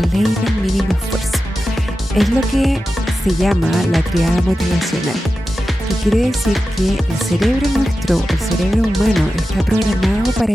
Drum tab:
RD |----------------|----------------|----------------|--x---x---x---x-|
HH |xxoxxxoxxxoxxxox|xxoxxxoxxxoxxxox|xxoxxxoxxxoxxxox|xxoxxxoxxxoxxxox|
CP |----x-------x---|----x-------x---|----x-------x---|----x-------x---|
SD |r-r--r-r--r-r--r|-r--r-r--r-r--r-|r--r-r--r-oooo-o|-r-r--r-r--r-r--|
BD |o---o---o---o---|o---o---o---o---|o---o---o-------|o---o---o---o---|

RD |--x---x---x---x-|--x---x---x---x-|
HH |xxoxxxoxxxoxxxox|xxoxxxoxxxoxxxox|
CP |----x-------x---|----x-------x---|
SD |r-r--r-r--r-r--r|-r--r-r--r-r--r-|
BD |o---o---o---o---|o---o---o---o---|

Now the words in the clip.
ley del mínimo esfuerzo. Es lo que se llama la triada motivacional, que quiere decir que el cerebro nuestro, el cerebro humano, está programado para